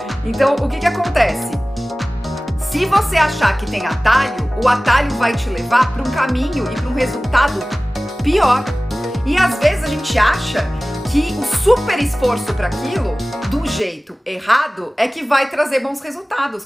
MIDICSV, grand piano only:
0, 0, Header, 1, 2, 480
1, 0, Start_track
1, 0, Tempo, 476190
1, 1540, Time_signature, 4, 2, 24, 8
1, 13910, End_track
2, 0, Start_track
2, 0, Title_t, "Grand piano"
2, 0, Program_c, 0, 0
2, 0, Note_on_c, 0, 56, 73
2, 0, Note_on_c, 0, 66, 67
2, 0, Note_on_c, 0, 68, 67
2, 0, Note_on_c, 0, 71, 66
2, 0, Note_on_c, 0, 75, 67
2, 0, Note_on_c, 0, 78, 81
2, 313, Note_off_c, 0, 71, 0
2, 314, Note_off_c, 0, 56, 0
2, 314, Note_off_c, 0, 66, 0
2, 314, Note_off_c, 0, 68, 0
2, 314, Note_off_c, 0, 75, 0
2, 314, Note_off_c, 0, 78, 0
2, 339, Note_on_c, 0, 68, 76
2, 340, Note_on_c, 0, 56, 84
2, 340, Note_on_c, 0, 66, 76
2, 340, Note_on_c, 0, 71, 74
2, 340, Note_on_c, 0, 75, 76
2, 340, Note_on_c, 0, 78, 91
2, 680, Note_off_c, 0, 56, 0
2, 680, Note_off_c, 0, 66, 0
2, 680, Note_off_c, 0, 68, 0
2, 680, Note_off_c, 0, 71, 0
2, 680, Note_off_c, 0, 75, 0
2, 680, Note_off_c, 0, 78, 0
2, 711, Note_on_c, 0, 56, 82
2, 711, Note_on_c, 0, 66, 78
2, 711, Note_on_c, 0, 68, 78
2, 711, Note_on_c, 0, 71, 78
2, 711, Note_on_c, 0, 75, 76
2, 712, Note_on_c, 0, 78, 95
2, 1033, Note_off_c, 0, 75, 0
2, 1034, Note_off_c, 0, 56, 0
2, 1034, Note_off_c, 0, 66, 0
2, 1034, Note_off_c, 0, 68, 0
2, 1034, Note_off_c, 0, 71, 0
2, 1034, Note_off_c, 0, 78, 0
2, 1059, Note_on_c, 0, 66, 79
2, 1060, Note_on_c, 0, 68, 70
2, 1060, Note_on_c, 0, 71, 71
2, 1060, Note_on_c, 0, 75, 69
2, 1258, Note_off_c, 0, 66, 0
2, 1258, Note_off_c, 0, 68, 0
2, 1258, Note_off_c, 0, 71, 0
2, 1258, Note_off_c, 0, 75, 0
2, 1300, Note_on_c, 0, 58, 71
2, 1300, Note_on_c, 0, 65, 66
2, 1300, Note_on_c, 0, 68, 66
2, 1300, Note_on_c, 0, 70, 68
2, 1300, Note_on_c, 0, 73, 69
2, 1300, Note_on_c, 0, 80, 79
2, 1514, Note_off_c, 0, 58, 0
2, 1514, Note_off_c, 0, 65, 0
2, 1514, Note_off_c, 0, 68, 0
2, 1514, Note_off_c, 0, 70, 0
2, 1514, Note_off_c, 0, 73, 0
2, 1514, Note_off_c, 0, 80, 0
2, 1540, Note_on_c, 0, 58, 81
2, 1540, Note_on_c, 0, 68, 75
2, 1540, Note_on_c, 0, 77, 90
2, 1541, Note_on_c, 0, 65, 75
2, 1541, Note_on_c, 0, 70, 74
2, 1541, Note_on_c, 0, 73, 74
2, 1880, Note_off_c, 0, 58, 0
2, 1880, Note_off_c, 0, 68, 0
2, 1880, Note_off_c, 0, 77, 0
2, 1881, Note_off_c, 0, 65, 0
2, 1881, Note_off_c, 0, 70, 0
2, 1881, Note_off_c, 0, 73, 0
2, 1912, Note_on_c, 0, 65, 69
2, 1912, Note_on_c, 0, 68, 68
2, 1912, Note_on_c, 0, 70, 69
2, 1912, Note_on_c, 0, 73, 67
2, 1912, Note_on_c, 0, 77, 80
2, 1913, Note_on_c, 0, 58, 72
2, 2234, Note_off_c, 0, 58, 0
2, 2234, Note_off_c, 0, 65, 0
2, 2234, Note_off_c, 0, 68, 0
2, 2234, Note_off_c, 0, 70, 0
2, 2234, Note_off_c, 0, 73, 0
2, 2234, Note_off_c, 0, 77, 0
2, 2260, Note_on_c, 0, 51, 83
2, 2260, Note_on_c, 0, 63, 75
2, 2260, Note_on_c, 0, 66, 78
2, 2260, Note_on_c, 0, 70, 77
2, 2260, Note_on_c, 0, 73, 78
2, 2260, Note_on_c, 0, 75, 91
2, 2600, Note_off_c, 0, 51, 0
2, 2600, Note_off_c, 0, 63, 0
2, 2600, Note_off_c, 0, 66, 0
2, 2600, Note_off_c, 0, 70, 0
2, 2600, Note_off_c, 0, 73, 0
2, 2600, Note_off_c, 0, 75, 0
2, 2632, Note_on_c, 0, 51, 84
2, 2632, Note_on_c, 0, 63, 78
2, 2632, Note_on_c, 0, 66, 78
2, 2632, Note_on_c, 0, 70, 80
2, 2632, Note_on_c, 0, 73, 79
2, 2632, Note_on_c, 0, 75, 95
2, 2954, Note_off_c, 0, 51, 0
2, 2954, Note_off_c, 0, 63, 0
2, 2954, Note_off_c, 0, 66, 0
2, 2954, Note_off_c, 0, 70, 0
2, 2954, Note_off_c, 0, 73, 0
2, 2954, Note_off_c, 0, 75, 0
2, 2980, Note_on_c, 0, 73, 72
2, 2981, Note_on_c, 0, 51, 77
2, 2981, Note_on_c, 0, 63, 73
2, 2981, Note_on_c, 0, 66, 71
2, 2981, Note_on_c, 0, 70, 72
2, 2981, Note_on_c, 0, 75, 88
2, 3179, Note_off_c, 0, 51, 0
2, 3179, Note_off_c, 0, 63, 0
2, 3179, Note_off_c, 0, 66, 0
2, 3179, Note_off_c, 0, 70, 0
2, 3179, Note_off_c, 0, 73, 0
2, 3179, Note_off_c, 0, 75, 0
2, 3220, Note_on_c, 0, 56, 74
2, 3220, Note_on_c, 0, 63, 68
2, 3220, Note_on_c, 0, 66, 66
2, 3220, Note_on_c, 0, 70, 66
2, 3220, Note_on_c, 0, 73, 70
2, 3220, Note_on_c, 0, 77, 80
2, 3434, Note_off_c, 0, 56, 0
2, 3434, Note_off_c, 0, 63, 0
2, 3434, Note_off_c, 0, 66, 0
2, 3434, Note_off_c, 0, 70, 0
2, 3434, Note_off_c, 0, 73, 0
2, 3434, Note_off_c, 0, 77, 0
2, 3459, Note_on_c, 0, 56, 84
2, 3459, Note_on_c, 0, 66, 75
2, 3459, Note_on_c, 0, 68, 76
2, 3459, Note_on_c, 0, 75, 75
2, 3459, Note_on_c, 0, 78, 91
2, 3460, Note_on_c, 0, 71, 75
2, 3800, Note_off_c, 0, 56, 0
2, 3800, Note_off_c, 0, 66, 0
2, 3800, Note_off_c, 0, 68, 0
2, 3800, Note_off_c, 0, 71, 0
2, 3800, Note_off_c, 0, 75, 0
2, 3800, Note_off_c, 0, 78, 0
2, 3833, Note_on_c, 0, 56, 77
2, 3833, Note_on_c, 0, 66, 69
2, 3833, Note_on_c, 0, 68, 66
2, 3833, Note_on_c, 0, 71, 66
2, 3833, Note_on_c, 0, 75, 69
2, 3833, Note_on_c, 0, 78, 85
2, 4154, Note_off_c, 0, 66, 0
2, 4154, Note_off_c, 0, 71, 0
2, 4154, Note_off_c, 0, 78, 0
2, 4155, Note_off_c, 0, 56, 0
2, 4155, Note_off_c, 0, 68, 0
2, 4155, Note_off_c, 0, 75, 0
2, 4180, Note_on_c, 0, 56, 81
2, 4180, Note_on_c, 0, 66, 77
2, 4180, Note_on_c, 0, 68, 76
2, 4180, Note_on_c, 0, 71, 79
2, 4180, Note_on_c, 0, 75, 78
2, 4180, Note_on_c, 0, 78, 92
2, 4520, Note_off_c, 0, 56, 0
2, 4520, Note_off_c, 0, 66, 0
2, 4520, Note_off_c, 0, 68, 0
2, 4520, Note_off_c, 0, 71, 0
2, 4520, Note_off_c, 0, 75, 0
2, 4520, Note_off_c, 0, 78, 0
2, 4552, Note_on_c, 0, 56, 86
2, 4552, Note_on_c, 0, 66, 80
2, 4552, Note_on_c, 0, 68, 79
2, 4552, Note_on_c, 0, 71, 78
2, 4552, Note_on_c, 0, 75, 79
2, 4552, Note_on_c, 0, 78, 94
2, 4874, Note_off_c, 0, 56, 0
2, 4874, Note_off_c, 0, 66, 0
2, 4874, Note_off_c, 0, 68, 0
2, 4874, Note_off_c, 0, 71, 0
2, 4874, Note_off_c, 0, 75, 0
2, 4874, Note_off_c, 0, 78, 0
2, 4900, Note_on_c, 0, 66, 79
2, 4900, Note_on_c, 0, 68, 71
2, 4901, Note_on_c, 0, 71, 70
2, 4901, Note_on_c, 0, 75, 71
2, 4901, Note_on_c, 0, 78, 84
2, 5098, Note_off_c, 0, 68, 0
2, 5099, Note_off_c, 0, 66, 0
2, 5099, Note_off_c, 0, 71, 0
2, 5099, Note_off_c, 0, 75, 0
2, 5099, Note_off_c, 0, 78, 0
2, 5140, Note_on_c, 0, 80, 81
2, 5141, Note_on_c, 0, 58, 75
2, 5141, Note_on_c, 0, 65, 68
2, 5141, Note_on_c, 0, 68, 69
2, 5141, Note_on_c, 0, 70, 67
2, 5141, Note_on_c, 0, 73, 69
2, 5354, Note_off_c, 0, 58, 0
2, 5354, Note_off_c, 0, 65, 0
2, 5354, Note_off_c, 0, 68, 0
2, 5354, Note_off_c, 0, 70, 0
2, 5354, Note_off_c, 0, 73, 0
2, 5354, Note_off_c, 0, 80, 0
2, 5380, Note_on_c, 0, 65, 74
2, 5380, Note_on_c, 0, 68, 72
2, 5381, Note_on_c, 0, 58, 80
2, 5381, Note_on_c, 0, 70, 74
2, 5381, Note_on_c, 0, 73, 75
2, 5381, Note_on_c, 0, 77, 90
2, 5720, Note_off_c, 0, 65, 0
2, 5721, Note_off_c, 0, 58, 0
2, 5721, Note_off_c, 0, 68, 0
2, 5721, Note_off_c, 0, 70, 0
2, 5721, Note_off_c, 0, 73, 0
2, 5721, Note_off_c, 0, 77, 0
2, 5752, Note_on_c, 0, 58, 75
2, 5752, Note_on_c, 0, 68, 67
2, 5752, Note_on_c, 0, 70, 68
2, 5752, Note_on_c, 0, 73, 69
2, 5752, Note_on_c, 0, 77, 80
2, 5753, Note_on_c, 0, 65, 67
2, 6074, Note_off_c, 0, 58, 0
2, 6074, Note_off_c, 0, 65, 0
2, 6074, Note_off_c, 0, 68, 0
2, 6074, Note_off_c, 0, 70, 0
2, 6074, Note_off_c, 0, 73, 0
2, 6074, Note_off_c, 0, 77, 0
2, 6100, Note_on_c, 0, 70, 77
2, 6101, Note_on_c, 0, 51, 86
2, 6101, Note_on_c, 0, 63, 75
2, 6101, Note_on_c, 0, 66, 79
2, 6101, Note_on_c, 0, 73, 74
2, 6101, Note_on_c, 0, 75, 93
2, 6440, Note_off_c, 0, 70, 0
2, 6441, Note_off_c, 0, 51, 0
2, 6441, Note_off_c, 0, 63, 0
2, 6441, Note_off_c, 0, 66, 0
2, 6441, Note_off_c, 0, 73, 0
2, 6441, Note_off_c, 0, 75, 0
2, 6472, Note_on_c, 0, 51, 86
2, 6472, Note_on_c, 0, 63, 80
2, 6472, Note_on_c, 0, 66, 77
2, 6472, Note_on_c, 0, 70, 81
2, 6472, Note_on_c, 0, 73, 75
2, 6472, Note_on_c, 0, 75, 95
2, 6685, Note_off_c, 0, 51, 0
2, 6685, Note_off_c, 0, 70, 0
2, 6685, Note_off_c, 0, 73, 0
2, 6685, Note_off_c, 0, 75, 0
2, 6686, Note_off_c, 0, 63, 0
2, 6686, Note_off_c, 0, 66, 0
2, 6711, Note_on_c, 0, 51, 79
2, 6711, Note_on_c, 0, 63, 70
2, 6711, Note_on_c, 0, 66, 71
2, 6711, Note_on_c, 0, 70, 71
2, 6711, Note_on_c, 0, 73, 72
2, 6711, Note_on_c, 0, 75, 88
2, 6920, Note_off_c, 0, 51, 0
2, 6920, Note_off_c, 0, 63, 0
2, 6920, Note_off_c, 0, 66, 0
2, 6920, Note_off_c, 0, 70, 0
2, 6920, Note_off_c, 0, 73, 0
2, 6920, Note_off_c, 0, 75, 0
2, 6951, Note_on_c, 0, 51, 71
2, 6951, Note_on_c, 0, 63, 68
2, 6951, Note_on_c, 0, 66, 66
2, 6951, Note_on_c, 0, 70, 65
2, 6951, Note_on_c, 0, 73, 67
2, 6951, Note_on_c, 0, 75, 77
2, 7033, Note_off_c, 0, 63, 0
2, 7033, Note_off_c, 0, 70, 0
2, 7034, Note_off_c, 0, 51, 0
2, 7034, Note_off_c, 0, 66, 0
2, 7034, Note_off_c, 0, 73, 0
2, 7034, Note_off_c, 0, 75, 0
2, 7057, Note_on_c, 0, 56, 94
2, 7057, Note_on_c, 0, 63, 85
2, 7057, Note_on_c, 0, 66, 87
2, 7057, Note_on_c, 0, 73, 82
2, 7058, Note_on_c, 0, 70, 88
2, 7058, Note_on_c, 0, 77, 99
2, 7257, Note_off_c, 0, 56, 0
2, 7257, Note_off_c, 0, 63, 0
2, 7257, Note_off_c, 0, 66, 0
2, 7257, Note_off_c, 0, 70, 0
2, 7257, Note_off_c, 0, 73, 0
2, 7257, Note_off_c, 0, 77, 0
2, 7298, Note_on_c, 0, 56, 82
2, 7298, Note_on_c, 0, 66, 75
2, 7298, Note_on_c, 0, 68, 75
2, 7298, Note_on_c, 0, 71, 74
2, 7298, Note_on_c, 0, 75, 74
2, 7298, Note_on_c, 0, 78, 91
2, 7639, Note_off_c, 0, 56, 0
2, 7639, Note_off_c, 0, 66, 0
2, 7639, Note_off_c, 0, 68, 0
2, 7639, Note_off_c, 0, 71, 0
2, 7639, Note_off_c, 0, 75, 0
2, 7639, Note_off_c, 0, 78, 0
2, 7670, Note_on_c, 0, 56, 74
2, 7670, Note_on_c, 0, 66, 67
2, 7670, Note_on_c, 0, 71, 67
2, 7670, Note_on_c, 0, 75, 70
2, 7670, Note_on_c, 0, 78, 80
2, 7671, Note_on_c, 0, 68, 68
2, 7993, Note_off_c, 0, 56, 0
2, 7993, Note_off_c, 0, 66, 0
2, 7993, Note_off_c, 0, 68, 0
2, 7993, Note_off_c, 0, 71, 0
2, 7993, Note_off_c, 0, 75, 0
2, 7993, Note_off_c, 0, 78, 0
2, 8018, Note_on_c, 0, 56, 82
2, 8018, Note_on_c, 0, 66, 79
2, 8018, Note_on_c, 0, 71, 77
2, 8018, Note_on_c, 0, 75, 75
2, 8018, Note_on_c, 0, 78, 96
2, 8019, Note_on_c, 0, 68, 74
2, 8359, Note_off_c, 0, 56, 0
2, 8359, Note_off_c, 0, 66, 0
2, 8359, Note_off_c, 0, 71, 0
2, 8359, Note_off_c, 0, 75, 0
2, 8359, Note_off_c, 0, 78, 0
2, 8360, Note_off_c, 0, 68, 0
2, 8390, Note_on_c, 0, 56, 89
2, 8390, Note_on_c, 0, 66, 81
2, 8390, Note_on_c, 0, 71, 79
2, 8390, Note_on_c, 0, 75, 77
2, 8390, Note_on_c, 0, 78, 93
2, 8391, Note_on_c, 0, 68, 78
2, 8713, Note_off_c, 0, 56, 0
2, 8713, Note_off_c, 0, 66, 0
2, 8713, Note_off_c, 0, 68, 0
2, 8713, Note_off_c, 0, 71, 0
2, 8713, Note_off_c, 0, 75, 0
2, 8713, Note_off_c, 0, 78, 0
2, 8738, Note_on_c, 0, 68, 72
2, 8738, Note_on_c, 0, 75, 71
2, 8739, Note_on_c, 0, 66, 79
2, 8739, Note_on_c, 0, 71, 72
2, 8739, Note_on_c, 0, 78, 86
2, 8937, Note_off_c, 0, 68, 0
2, 8938, Note_off_c, 0, 66, 0
2, 8938, Note_off_c, 0, 71, 0
2, 8938, Note_off_c, 0, 75, 0
2, 8938, Note_off_c, 0, 78, 0
2, 8978, Note_on_c, 0, 58, 73
2, 8978, Note_on_c, 0, 65, 68
2, 8978, Note_on_c, 0, 68, 69
2, 8978, Note_on_c, 0, 70, 67
2, 8978, Note_on_c, 0, 73, 67
2, 8978, Note_on_c, 0, 80, 80
2, 9193, Note_off_c, 0, 58, 0
2, 9193, Note_off_c, 0, 65, 0
2, 9193, Note_off_c, 0, 68, 0
2, 9193, Note_off_c, 0, 70, 0
2, 9193, Note_off_c, 0, 73, 0
2, 9193, Note_off_c, 0, 80, 0
2, 9219, Note_on_c, 0, 58, 82
2, 9219, Note_on_c, 0, 65, 78
2, 9219, Note_on_c, 0, 68, 73
2, 9219, Note_on_c, 0, 77, 91
2, 9220, Note_on_c, 0, 70, 76
2, 9220, Note_on_c, 0, 73, 74
2, 9560, Note_off_c, 0, 58, 0
2, 9560, Note_off_c, 0, 65, 0
2, 9560, Note_off_c, 0, 68, 0
2, 9560, Note_off_c, 0, 70, 0
2, 9560, Note_off_c, 0, 73, 0
2, 9560, Note_off_c, 0, 77, 0
2, 9590, Note_on_c, 0, 58, 76
2, 9590, Note_on_c, 0, 65, 70
2, 9590, Note_on_c, 0, 70, 68
2, 9590, Note_on_c, 0, 73, 69
2, 9590, Note_on_c, 0, 77, 83
2, 9591, Note_on_c, 0, 68, 68
2, 9913, Note_off_c, 0, 58, 0
2, 9913, Note_off_c, 0, 65, 0
2, 9913, Note_off_c, 0, 68, 0
2, 9913, Note_off_c, 0, 70, 0
2, 9913, Note_off_c, 0, 73, 0
2, 9913, Note_off_c, 0, 77, 0
2, 9939, Note_on_c, 0, 51, 83
2, 9939, Note_on_c, 0, 63, 76
2, 9939, Note_on_c, 0, 66, 77
2, 9939, Note_on_c, 0, 70, 77
2, 9939, Note_on_c, 0, 73, 76
2, 9939, Note_on_c, 0, 75, 93
2, 10280, Note_off_c, 0, 51, 0
2, 10280, Note_off_c, 0, 63, 0
2, 10280, Note_off_c, 0, 66, 0
2, 10280, Note_off_c, 0, 70, 0
2, 10280, Note_off_c, 0, 73, 0
2, 10280, Note_off_c, 0, 75, 0
2, 10311, Note_on_c, 0, 66, 81
2, 10311, Note_on_c, 0, 73, 78
2, 10312, Note_on_c, 0, 51, 85
2, 10312, Note_on_c, 0, 63, 81
2, 10312, Note_on_c, 0, 70, 82
2, 10312, Note_on_c, 0, 75, 96
2, 10634, Note_off_c, 0, 51, 0
2, 10634, Note_off_c, 0, 63, 0
2, 10634, Note_off_c, 0, 66, 0
2, 10634, Note_off_c, 0, 70, 0
2, 10634, Note_off_c, 0, 73, 0
2, 10634, Note_off_c, 0, 75, 0
2, 10659, Note_on_c, 0, 51, 82
2, 10659, Note_on_c, 0, 63, 73
2, 10659, Note_on_c, 0, 66, 72
2, 10659, Note_on_c, 0, 70, 72
2, 10659, Note_on_c, 0, 73, 75
2, 10659, Note_on_c, 0, 75, 90
2, 10857, Note_off_c, 0, 73, 0
2, 10858, Note_off_c, 0, 51, 0
2, 10858, Note_off_c, 0, 63, 0
2, 10858, Note_off_c, 0, 66, 0
2, 10858, Note_off_c, 0, 70, 0
2, 10858, Note_off_c, 0, 75, 0
2, 10898, Note_on_c, 0, 73, 69
2, 10898, Note_on_c, 0, 77, 81
2, 10899, Note_on_c, 0, 56, 75
2, 10899, Note_on_c, 0, 63, 68
2, 10899, Note_on_c, 0, 66, 69
2, 10899, Note_on_c, 0, 70, 70
2, 11113, Note_off_c, 0, 56, 0
2, 11113, Note_off_c, 0, 63, 0
2, 11113, Note_off_c, 0, 73, 0
2, 11113, Note_off_c, 0, 77, 0
2, 11114, Note_off_c, 0, 66, 0
2, 11114, Note_off_c, 0, 70, 0
2, 11139, Note_on_c, 0, 66, 77
2, 11139, Note_on_c, 0, 71, 76
2, 11139, Note_on_c, 0, 75, 75
2, 11139, Note_on_c, 0, 78, 92
2, 11140, Note_on_c, 0, 56, 85
2, 11140, Note_on_c, 0, 68, 78
2, 11480, Note_off_c, 0, 56, 0
2, 11480, Note_off_c, 0, 66, 0
2, 11480, Note_off_c, 0, 68, 0
2, 11480, Note_off_c, 0, 71, 0
2, 11480, Note_off_c, 0, 75, 0
2, 11480, Note_off_c, 0, 78, 0
2, 11511, Note_on_c, 0, 56, 77
2, 11511, Note_on_c, 0, 66, 67
2, 11511, Note_on_c, 0, 68, 69
2, 11511, Note_on_c, 0, 71, 69
2, 11511, Note_on_c, 0, 75, 69
2, 11511, Note_on_c, 0, 78, 86
2, 11833, Note_off_c, 0, 56, 0
2, 11833, Note_off_c, 0, 68, 0
2, 11833, Note_off_c, 0, 71, 0
2, 11834, Note_off_c, 0, 66, 0
2, 11834, Note_off_c, 0, 75, 0
2, 11834, Note_off_c, 0, 78, 0
2, 11859, Note_on_c, 0, 56, 87
2, 11859, Note_on_c, 0, 66, 80
2, 11859, Note_on_c, 0, 68, 80
2, 11859, Note_on_c, 0, 75, 80
2, 11859, Note_on_c, 0, 78, 95
2, 11860, Note_on_c, 0, 71, 80
2, 12200, Note_off_c, 0, 56, 0
2, 12200, Note_off_c, 0, 66, 0
2, 12200, Note_off_c, 0, 68, 0
2, 12200, Note_off_c, 0, 71, 0
2, 12200, Note_off_c, 0, 75, 0
2, 12200, Note_off_c, 0, 78, 0
2, 12231, Note_on_c, 0, 56, 88
2, 12231, Note_on_c, 0, 66, 80
2, 12231, Note_on_c, 0, 68, 80
2, 12231, Note_on_c, 0, 71, 80
2, 12231, Note_on_c, 0, 75, 80
2, 12232, Note_on_c, 0, 78, 98
2, 12554, Note_off_c, 0, 56, 0
2, 12554, Note_off_c, 0, 66, 0
2, 12554, Note_off_c, 0, 68, 0
2, 12554, Note_off_c, 0, 71, 0
2, 12554, Note_off_c, 0, 75, 0
2, 12554, Note_off_c, 0, 78, 0
2, 12580, Note_on_c, 0, 66, 78
2, 12580, Note_on_c, 0, 68, 72
2, 12581, Note_on_c, 0, 71, 74
2, 12581, Note_on_c, 0, 75, 73
2, 12581, Note_on_c, 0, 78, 87
2, 12778, Note_off_c, 0, 68, 0
2, 12779, Note_off_c, 0, 66, 0
2, 12779, Note_off_c, 0, 71, 0
2, 12779, Note_off_c, 0, 75, 0
2, 12779, Note_off_c, 0, 78, 0
2, 12820, Note_on_c, 0, 58, 75
2, 12820, Note_on_c, 0, 65, 67
2, 12820, Note_on_c, 0, 68, 67
2, 12820, Note_on_c, 0, 70, 70
2, 12820, Note_on_c, 0, 73, 68
2, 12820, Note_on_c, 0, 80, 81
2, 13034, Note_off_c, 0, 58, 0
2, 13034, Note_off_c, 0, 65, 0
2, 13034, Note_off_c, 0, 68, 0
2, 13034, Note_off_c, 0, 70, 0
2, 13034, Note_off_c, 0, 73, 0
2, 13034, Note_off_c, 0, 80, 0
2, 13060, Note_on_c, 0, 58, 88
2, 13060, Note_on_c, 0, 65, 80
2, 13060, Note_on_c, 0, 68, 75
2, 13060, Note_on_c, 0, 70, 77
2, 13060, Note_on_c, 0, 73, 78
2, 13060, Note_on_c, 0, 77, 92
2, 13400, Note_off_c, 0, 58, 0
2, 13400, Note_off_c, 0, 65, 0
2, 13400, Note_off_c, 0, 68, 0
2, 13400, Note_off_c, 0, 70, 0
2, 13400, Note_off_c, 0, 73, 0
2, 13400, Note_off_c, 0, 77, 0
2, 13432, Note_on_c, 0, 58, 75
2, 13432, Note_on_c, 0, 65, 71
2, 13432, Note_on_c, 0, 70, 69
2, 13432, Note_on_c, 0, 73, 70
2, 13432, Note_on_c, 0, 77, 86
2, 13433, Note_on_c, 0, 68, 68
2, 13754, Note_off_c, 0, 58, 0
2, 13754, Note_off_c, 0, 65, 0
2, 13754, Note_off_c, 0, 68, 0
2, 13754, Note_off_c, 0, 70, 0
2, 13754, Note_off_c, 0, 73, 0
2, 13754, Note_off_c, 0, 77, 0
2, 13781, Note_on_c, 0, 51, 86
2, 13781, Note_on_c, 0, 63, 80
2, 13781, Note_on_c, 0, 66, 77
2, 13781, Note_on_c, 0, 70, 80
2, 13781, Note_on_c, 0, 73, 77
2, 13781, Note_on_c, 0, 75, 99
2, 13910, Note_off_c, 0, 51, 0
2, 13910, Note_off_c, 0, 63, 0
2, 13910, Note_off_c, 0, 66, 0
2, 13910, Note_off_c, 0, 70, 0
2, 13910, Note_off_c, 0, 73, 0
2, 13910, Note_off_c, 0, 75, 0
2, 13910, End_track
0, 0, End_of_file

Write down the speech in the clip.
Então, o que que acontece? Se você achar que tem atalho, o atalho vai te levar para um caminho e para um resultado pior. E às vezes a gente acha que o super esforço para aquilo, do jeito errado, é que vai trazer bons resultados.